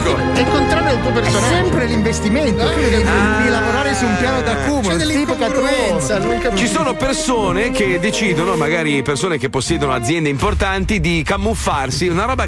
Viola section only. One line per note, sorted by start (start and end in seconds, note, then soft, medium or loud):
0.02 0.80 C4 medium
0.02 0.79 F4 medium
0.80 1.18 D4 medium
0.80 1.60 F4 medium
1.20 1.60 D4 medium
1.61 2.03 D#4 medium
1.61 2.43 G4 medium
2.03 2.44 C#4 medium
2.44 4.79 C4 medium
2.44 4.79 G#4 medium
5.80 6.39 G#3 medium
5.80 6.39 D#4 medium
6.59 7.16 G#3 medium
6.59 7.16 D#4 medium
8.13 8.70 G#3 medium
8.13 8.70 D#4 medium
8.88 9.47 G#3 medium
8.88 9.47 D#4 medium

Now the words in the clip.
ecco. È il contrario del tuo È personaggio. sempre l'investimento, tu devi, devi lavorare su un piano d'accumulo, C'è dell'incongruenza, non capisco. Ci sono persone che decidono, magari persone che possiedono aziende importanti, di camuffarsi, una roba